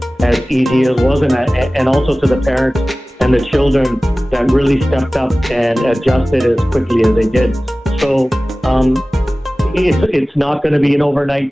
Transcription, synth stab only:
0.20 0.40 D#3 medium
0.20 0.40 C4 medium
0.20 0.40 A#4 medium
0.65 0.89 D#3 medium
0.65 0.89 C4 medium
0.65 0.89 A#4 medium
0.97 1.21 F3 loud
0.97 1.21 D#4 medium
0.97 1.21 A4 loud
1.47 1.68 F3 medium
1.47 1.68 D#4 medium
1.47 1.68 A4 medium
1.93 2.16 F3 medium
1.93 2.16 D#4 medium
1.93 2.17 A4 medium
2.25 2.48 G#3 medium
2.25 2.48 C#4 medium
2.25 2.48 A#4 loud
2.75 2.96 G#3 medium
2.75 2.96 C#4 medium
2.75 2.96 A#4 medium
3.21 3.44 G#3 medium
3.21 3.44 C#4 medium
3.21 3.44 A#4 medium
3.53 3.76 F3 loud
3.53 3.76 D#4 medium
3.53 3.76 G#4 loud
4.03 4.23 F3 medium
4.03 4.23 D#4 medium
4.03 4.24 G#4 medium
4.49 4.72 F3 medium
4.49 4.72 D#4 medium
4.49 4.72 G#4 medium
4.81 5.04 D#3 medium
4.81 5.04 C4 medium
4.81 5.04 A#4 loud
5.30 5.51 D#3 medium
5.30 5.51 C4 medium
5.30 5.51 A#4 medium
5.76 5.99 D#3 medium
5.76 5.99 C4 medium
5.76 6.00 A#4 medium
6.08 6.31 F3 loud
6.08 6.31 D#4 medium
6.08 6.31 A4 loud
6.58 6.79 F3 medium
6.58 6.79 D#4 medium
6.58 6.79 A4 medium
7.04 7.27 F3 medium
7.04 7.27 D#4 medium
7.04 7.27 A4 medium
7.36 7.59 G#3 medium
7.36 7.59 C#4 medium
7.36 7.59 A#4 loud
7.86 8.06 G#3 medium
7.86 8.06 C#4 medium
7.86 8.06 A#4 medium
8.31 8.55 G#3 medium
8.31 8.55 C#4 medium
8.31 8.55 A#4 medium
8.63 8.86 F3 medium
8.63 8.87 D#4 medium
8.63 8.87 G#4 loud
9.13 9.34 F3 medium
9.13 9.34 D#4 medium
9.13 9.34 G#4 medium
9.59 9.82 F3 medium
9.59 9.82 D#4 medium
9.59 9.83 G#4 medium
9.91 10.06 D#3 medium
9.91 10.06 C4 medium
9.91 10.06 A#4 loud

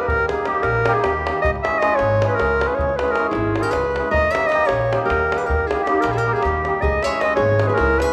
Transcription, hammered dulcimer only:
0.00 0.29 G3 medium
0.30 0.45 G3 medium
0.30 0.41 A#3 medium
0.30 0.41 D#4 medium
0.30 0.41 G4 medium
0.46 0.86 G3 medium
0.46 0.58 A#3 medium
0.46 0.58 D#4 medium
0.46 0.58 G4 medium
0.87 1.26 G3 medium
0.87 0.98 A#3 medium
0.87 0.99 D#4 medium
0.87 0.99 G4 medium
1.28 1.50 G3 medium
1.28 1.39 A#3 medium
1.28 1.39 D#4 medium
1.28 1.39 G4 medium
1.64 1.81 G#3 medium
1.64 1.76 C#4 medium
1.64 1.76 E4 medium
1.64 1.77 G#4 medium
1.82 2.21 G#3 medium
1.82 1.93 C#4 medium
1.82 1.93 E4 medium
1.82 1.94 G#4 medium
2.23 2.63 G#3 medium
2.23 2.34 C#4 medium
2.23 2.34 E4 medium
2.23 2.34 G#4 medium
2.64 3.01 G#3 medium
2.64 2.74 C#4 medium
2.64 2.75 E4 medium
2.64 2.75 G#4 medium
3.02 3.17 G#3 medium
3.02 3.12 C#4 medium
3.02 3.13 E4 medium
3.02 3.13 G#4 medium
3.18 3.57 G#3 medium
3.18 3.29 C#4 medium
3.18 3.29 E4 medium
3.18 3.29 G#4 medium
3.58 3.98 G#3 medium
3.58 3.69 C#4 medium
3.58 3.70 E4 medium
3.58 3.70 G#4 medium
3.98 4.20 G#3 medium
3.98 4.09 C#4 medium
3.98 4.10 E4 medium
3.98 4.10 G#4 medium
4.36 4.51 G3 medium
4.36 4.47 A#3 medium
4.36 4.47 D#4 medium
4.36 4.47 G4 medium
4.53 4.92 G3 medium
4.53 4.64 A#3 medium
4.53 4.64 D#4 medium
4.53 4.64 G4 medium
4.93 5.32 G3 medium
4.93 5.04 A#3 medium
4.93 5.04 D#4 medium
4.93 5.05 G4 medium
5.33 5.69 G3 medium
5.33 5.44 A#3 medium
5.33 5.45 D#4 medium
5.33 5.45 G4 medium
5.71 5.86 G3 medium
5.71 5.82 A#3 medium
5.71 5.82 D#4 medium
5.71 5.82 G4 medium
5.88 6.25 G3 medium
5.88 5.99 A#3 medium
5.88 5.99 D#4 medium
5.88 5.99 G4 medium
6.26 6.65 G3 medium
6.26 6.38 A#3 medium
6.26 6.38 D#4 medium
6.26 6.39 G4 medium
6.66 6.90 G3 medium
6.66 6.78 A#3 medium
6.66 6.79 D#4 medium
6.66 6.79 G4 medium
7.05 7.22 G#3 medium
7.05 7.16 C#4 medium
7.05 7.16 E4 medium
7.05 7.17 G#4 medium
7.23 7.61 G#3 medium
7.23 7.34 C#4 medium
7.23 7.34 E4 medium
7.23 7.34 G#4 medium
7.62 8.01 G#3 medium
7.62 7.73 C#4 medium
7.62 7.73 E4 medium
7.62 7.73 G#4 medium
8.02 8.12 G#3 medium
8.02 8.12 C#4 medium
8.02 8.12 E4 medium
8.02 8.12 G#4 medium

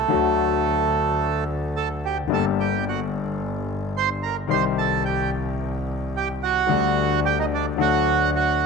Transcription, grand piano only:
0.08 2.19 D2 medium
0.08 2.19 D3 medium
0.08 2.19 F#3 soft
0.08 2.20 A3 soft
0.12 2.20 F#4 medium
2.27 4.39 G1 medium
2.27 4.39 G2 medium
2.27 4.38 D3 medium
2.27 4.38 G3 soft
2.27 4.39 A#3 soft
2.32 4.40 G4 medium
4.47 6.57 C2 medium
4.47 6.57 C3 medium
4.47 6.56 D#3 medium
4.47 6.57 G3 soft
4.47 6.57 C4 soft
4.47 6.58 G4 medium
6.67 7.73 D2 medium
6.67 7.72 D3 medium
6.67 7.71 G3 medium
6.67 7.72 A3 soft
6.67 7.73 D4 medium
6.71 7.74 A4 medium
7.76 8.66 D2 medium
7.76 8.66 D3 medium
7.76 8.66 F#3 soft
7.76 8.66 A3 soft
7.76 8.66 D4 soft
7.76 8.66 A4 medium

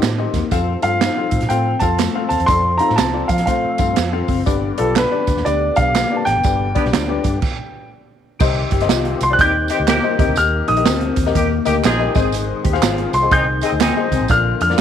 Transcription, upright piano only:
0.18 0.42 C4 medium
0.18 0.42 D#4 medium
0.18 0.42 G4 medium
0.18 0.42 D#5 medium
0.52 0.72 C4 medium
0.52 0.72 F4 medium
0.52 0.72 A4 medium
0.52 0.72 F5 medium
0.83 1.01 C4 medium
0.83 1.01 F4 medium
0.83 1.01 A4 medium
0.83 1.00 F5 medium
1.17 1.41 C4 medium
1.17 1.41 F4 medium
1.17 1.41 A4 medium
1.17 1.41 F5 medium
1.50 1.71 C4 medium
1.50 1.71 F4 medium
1.50 1.71 A4 medium
1.50 1.71 F5 medium
1.82 2.00 C4 medium
1.82 2.00 F4 medium
1.82 2.00 A4 medium
1.82 2.00 F5 medium
2.15 2.40 C4 medium
2.15 2.40 F4 medium
2.15 2.40 A4 medium
2.15 2.40 F5 medium
2.49 2.70 C4 medium
2.49 2.70 F4 medium
2.49 2.70 A4 medium
2.49 2.70 D5 medium
2.80 2.98 C4 medium
2.80 2.98 F4 medium
2.80 2.98 A4 medium
2.80 2.98 F5 medium
3.14 3.38 C4 medium
3.14 3.38 F4 medium
3.14 3.38 A4 medium
3.14 3.38 D5 medium
3.48 3.68 C4 medium
3.48 3.68 F4 medium
3.48 3.68 A4 medium
3.48 3.68 C5 medium
3.79 3.97 C4 medium
3.79 3.97 F4 medium
3.79 3.97 A4 medium
3.79 3.97 F5 medium
4.13 4.37 C4 medium
4.13 4.37 F4 medium
4.13 4.37 A4 medium
4.13 4.37 F5 medium
4.46 5.23 G2 medium
4.46 4.67 B3 medium
4.46 4.67 D4 medium
4.46 4.67 G4 medium
4.46 4.67 D5 medium
4.78 4.96 B3 medium
4.78 4.96 D4 medium
4.78 4.96 G4 medium
4.78 4.96 D5 medium
5.12 5.36 B3 medium
5.12 5.36 D4 medium
5.12 5.36 G4 medium
5.12 5.36 D5 medium
5.45 5.66 B3 medium
5.45 5.66 D4 medium
5.45 5.66 G4 medium
5.45 5.66 D5 medium
5.76 5.94 B3 medium
5.76 5.95 D4 medium
5.76 5.95 G4 medium
5.76 5.94 D5 medium
6.11 6.35 B3 medium
6.11 6.35 D4 medium
6.11 6.35 G4 medium
6.11 6.35 D5 medium
6.44 7.21 G2 medium
6.44 6.65 B3 medium
6.44 6.65 D4 medium
6.44 6.65 G4 medium
6.44 6.65 D5 medium
6.75 6.93 B3 medium
6.75 6.93 D4 medium
6.75 6.93 G4 medium
6.75 6.93 D5 medium
7.09 7.33 B3 medium
7.09 7.33 D4 medium
7.09 7.33 G4 medium
7.09 7.33 D5 medium
8.41 9.17 C3 medium
8.41 8.71 G4 medium
8.41 8.71 C5 medium
8.41 8.71 D#5 loud
8.81 9.15 G4 medium
8.81 9.15 C5 medium
8.81 9.15 D#5 loud
9.30 9.54 G4 medium
9.30 9.54 C5 medium
9.30 9.54 D5 medium
9.70 9.88 G4 medium
9.70 9.88 C5 medium
9.70 9.88 D#5 medium
10.04 10.18 G4 medium
10.04 10.19 C5 medium
10.04 10.18 D#5 loud
10.19 10.83 D#3 medium
10.19 10.69 G4 loud
10.19 10.68 A#4 medium
10.19 10.69 D#5 loud
10.77 11.11 G4 medium
10.77 11.11 A#4 medium
10.77 11.11 D#5 medium
11.26 11.50 G4 medium
11.26 11.50 A#4 medium
11.26 11.50 D#5 loud
11.65 11.84 G4 loud
11.65 11.84 A#4 medium
11.65 11.84 D#5 loud
11.99 12.15 G4 medium
11.99 12.15 A#4 medium
11.99 12.14 D#5 medium
12.15 12.79 G#2 medium
12.15 12.65 G#4 medium
12.15 12.65 C5 medium
12.15 12.65 D#5 loud
12.73 13.07 G#4 medium
12.73 13.07 C5 medium
12.73 13.07 F5 medium
13.22 13.46 G#4 medium
13.22 13.46 C5 medium
13.22 13.46 D#5 medium
13.63 13.80 G#4 medium
13.63 13.80 C5 medium
13.63 13.80 D#5 medium
13.96 14.20 G#4 medium
13.96 14.20 C5 medium
13.96 14.20 D#5 medium
14.30 14.80 A#2 medium
14.30 14.60 F4 medium
14.30 14.60 A#4 medium
14.30 14.60 D5 medium
14.70 14.80 F4 medium
14.70 14.80 A#4 medium
14.70 14.80 D5 medium

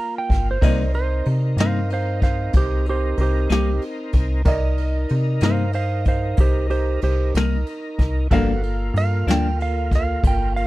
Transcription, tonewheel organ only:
0.00 0.58 A#3 medium
0.00 0.59 F4 medium
0.61 4.42 C4 medium
0.61 4.42 D#4 medium
0.61 4.42 A#4 medium
4.47 8.28 D#4 medium
4.47 8.27 A#4 medium
8.30 8.62 A#3 medium
8.30 8.63 B3 medium
8.30 8.63 F#4 medium
8.63 10.67 A#3 medium
8.63 10.67 F4 medium

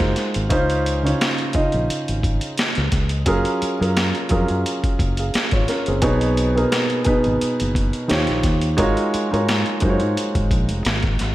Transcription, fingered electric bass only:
0.01 0.15 F#1 medium
0.36 0.49 G#1 medium
0.52 1.12 C#2 medium
1.56 muted fingered electric bass stroke soft
1.74 1.87 A#1 medium
1.90 muted fingered electric bass stroke soft
2.09 2.39 G#1 medium
2.78 2.91 C#2 medium
2.93 3.23 C#2 medium
3.27 3.44 F#1 medium
3.62 muted fingered electric bass stroke soft
3.81 4.11 F#2 medium
4.32 4.48 F2 medium
4.50 4.63 F#2 medium
5.00 5.30 F#1 medium
5.35 muted fingered electric bass stroke soft
5.53 5.66 G#1 medium
5.88 6.03 F#1 medium
6.03 6.64 B1 medium
7.07 muted fingered electric bass stroke soft
7.26 7.39 G#1 medium
7.42 muted fingered electric bass stroke soft
7.61 7.91 F#1 medium
8.11 8.27 D#2 medium
8.29 8.42 A#1 medium
8.45 8.75 D#2 medium
8.79 8.95 G#1 medium
9.14 muted fingered electric bass stroke soft
9.33 9.63 G#2 medium
9.83 9.99 F#2 medium
10.02 10.15 G#2 medium
10.36 10.49 G#1 medium
10.52 10.68 A#1 medium
10.71 10.84 F1 medium
10.86 11.16 G#1 medium
11.21 11.35 G#1 medium

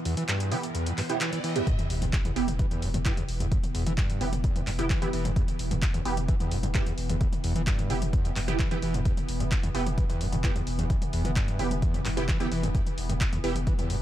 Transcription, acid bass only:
0.05 0.15 E2 loud
0.17 0.23 E3 medium
0.28 0.53 G2 medium
0.51 0.55 E3 medium
0.75 0.88 E2 medium
0.86 0.93 F2 medium
0.98 1.02 G2 medium
1.21 1.30 E3 loud
1.32 1.39 E3 loud
1.44 1.57 E3 medium
1.56 1.62 E2 medium
1.67 1.73 E2 loud
2.02 2.06 G2 medium
2.25 2.31 E2 loud
2.59 2.66 E3 medium
2.71 2.84 E2 medium
2.82 2.89 G2 medium
2.94 2.98 G2 medium
3.05 3.12 G2 medium
3.17 3.23 E2 loud
3.40 3.46 E2 loud
3.52 3.58 E2 medium
3.75 3.84 E2 loud
3.86 3.93 E3 medium
3.98 4.22 G2 medium
4.21 4.25 E3 medium
4.44 4.57 E2 medium
4.56 4.62 F2 medium
4.67 4.71 G2 medium
4.90 5.00 E3 loud
5.02 5.08 E3 loud
5.13 5.26 E3 medium
5.25 5.31 E2 medium
5.36 5.43 E2 loud
5.71 5.75 G2 medium
5.94 6.00 E2 loud
6.28 6.35 E3 medium
6.40 6.53 E2 medium
6.52 6.58 G2 medium
6.63 6.67 G2 medium
6.75 6.81 G2 medium
6.86 6.93 E2 loud
7.10 7.16 E2 loud
7.21 7.27 E2 medium
7.44 7.54 E2 loud
7.56 7.62 E3 medium
7.67 7.91 G2 medium
7.90 7.94 E3 medium
8.13 8.26 E2 medium
8.25 8.31 F2 medium
8.36 8.40 G2 medium
8.59 8.69 E3 loud
8.71 8.77 E3 loud
8.82 8.96 E3 medium
8.94 9.00 E2 medium
9.05 9.12 E2 loud
9.40 9.44 G2 medium
9.63 9.70 E2 loud
9.98 10.04 E3 medium
10.09 10.22 E2 medium
10.21 10.27 G2 medium
10.33 10.36 G2 medium
10.44 10.50 G2 medium
10.56 10.62 E2 loud
10.79 10.85 E2 loud
10.90 10.97 E2 medium
11.13 11.23 E2 loud
11.25 11.31 E3 medium
11.36 11.61 G2 medium
11.59 11.63 E3 medium
11.82 11.96 E2 medium
11.94 12.00 F2 medium
12.05 12.09 G2 medium
12.28 12.38 E3 loud
12.40 12.46 E3 loud
12.52 12.65 E3 medium
12.63 12.70 E2 medium
12.75 12.81 E2 loud
13.10 13.13 G2 medium
13.33 13.39 E2 loud
13.67 13.73 E3 medium
13.79 13.91 E2 medium
13.90 13.96 G2 medium

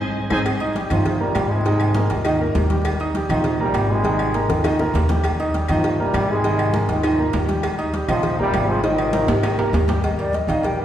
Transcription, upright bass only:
0.31 0.42 G#1 medium
0.91 1.32 G2 medium
1.35 2.04 G#2 medium
2.10 2.52 D#2 medium
2.54 3.24 D#2 medium
3.29 3.71 A#1 loud
3.74 4.44 G#1 loud
4.49 4.91 D#2 medium
4.94 5.63 D#2 medium
5.69 6.11 G2 medium
6.14 6.83 G#2 medium
6.88 7.30 D#2 medium
7.33 8.03 D#2 medium
8.08 8.50 A#1 medium
8.54 9.23 G#1 loud
9.28 9.70 G#2 medium
9.73 10.42 D#2 loud
10.47 10.85 A#1 medium

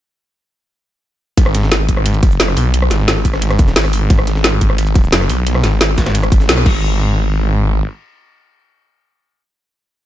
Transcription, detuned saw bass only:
1.38 1.87 G#1 loud
1.89 2.38 G#1 loud
2.40 2.55 F#1 loud
2.57 2.90 B1 loud
2.91 3.24 G#1 medium
3.25 3.75 G#1 loud
3.76 4.09 G#1 loud
4.10 4.60 G#1 loud
4.61 5.11 G#1 loud
5.13 5.28 F#1 loud
5.30 5.62 B1 loud
5.64 5.96 G#1 loud
5.98 6.48 G#1 loud
6.49 6.65 B1 loud
6.66 7.81 G#1 loud

